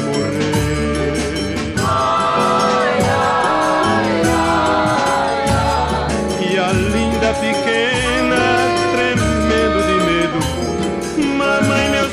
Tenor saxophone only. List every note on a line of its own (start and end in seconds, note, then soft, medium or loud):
2.36 3.48 B3 medium
3.47 3.84 D#4 medium
3.83 4.60 E4 medium
4.58 4.97 D#4 medium
4.96 5.77 C#4 medium
5.76 6.10 B3 medium
6.93 8.00 C#4 medium
8.05 8.36 D#4 medium
8.39 9.12 F4 medium
9.20 10.33 D#4 medium
10.32 10.65 C4 medium
11.44 12.03 G#3 medium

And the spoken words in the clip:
morrer. Ai, ai, ai. E a linda pequena, tremendo de medo, mamãe, meus